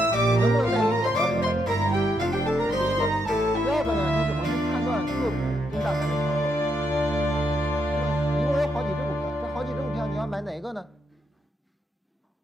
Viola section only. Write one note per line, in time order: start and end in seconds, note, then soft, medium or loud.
0.00 0.11 E4 medium
0.13 0.65 G4 medium
0.64 1.14 F4 medium
1.15 1.66 F4 medium
1.67 2.19 E4 medium
2.19 2.72 D4 medium
2.72 3.27 D#4 medium
3.27 3.83 E4 medium
3.85 5.44 F4 medium
5.74 10.13 F4 medium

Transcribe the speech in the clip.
你能不能耐心等到这个买点去买？这第一个。第二个呢？你怎么去判断个股跟大盘的强弱？对吧？一共有好几只股票，这好几只股票你要买哪一个呢？